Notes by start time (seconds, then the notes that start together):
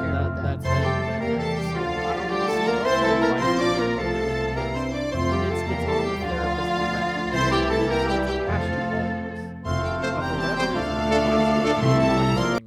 Already playing: F1 F2 A3 C4 F4 C5 F6
0.03 F2
0.11 F2
0.19 F2
0.27 F2
0.34 F2
0.42 F2
0.50 F2
0.64 F2 A3 C4 A4 C5 C6 C7
0.83 G3 G4 G5
1.01 A3 A4 A5
1.20 E2 G3 A#3 G4 A#4 A#5
1.38 A3 A4 A5
1.56 G3 G4 G5
1.75 D2 D3 F3 A3 D4 F4 F5 A6
1.95 A4
2.13 G4
2.30 G3 F4 G4 G5
2.48 A3 A4 A5
2.66 A#3 A#4 A#5
2.85 C2 E3 A3 C4 E4 C5 C6 A6
3.01 A3 A4 A5
3.21 A#3 A#4 A#5
3.40 A#1 F3 C4 F4 C5 C6 A#6
3.58 D4 D5 D6
3.77 A#3 A#4 A#5
3.98 C2 F3 A3 F4 A4 A5 C7
4.55 E3 G3 A#3 E4 G4 A#4 A#5 C7
4.74 C4 D4 C5 C6
4.93 D4 E4 D5 D6
5.12 F2 A3 C4 F4 C5 C6 C7
5.31 G3 A3 C4 G4 G5
5.50 A3 C4 A4 A5
5.68 E2 G3 A#3 C4 G4 A#4 A#5
5.87 G3 A3 C4 A4 A5
6.05 G3 C4 G4 G5
6.23 D2 D3 F3 A3 D4 F4 F5 A6
6.42 A3 D4
6.60 A3 D4
6.78 D2 A3 D4
6.96 A3 D4
7.15 A3 D4
7.32 C2 C3 E3 A3 C4 E4 C5 C6
7.51 G3 G4 G5
7.70 A3 A4 A5
7.87 C2 G3 A#3 E4 G4 A#4 A#5 G6
8.06 G3 G4 G5
8.27 G3 G4 G5
8.46 F2 F3 A3 C4 F4 A4 F5 A6
9.64 F1 F2 A3 C4 F4 A4 C5 F5 C6 F6
9.85 G5
10.02 A3 C4 C5 A5
10.20 E1 E2 G3 C4 E4 G4 C5 G5 A#5 G6
10.40 A5
10.56 G3 C4 C5 G5
10.74 D2 A3 D4 F4 A4 D5 F5 D6
11.11 A3 D4 A4
11.64 A3 D4 A4
11.81 C2 C3 A3 C4 E4 A4 E5 C6 E6
11.99 A5
12.09 G3
12.17 A#5
12.36 A#1 A#2 F3 A#3 F4 A#4 D5 C6 F6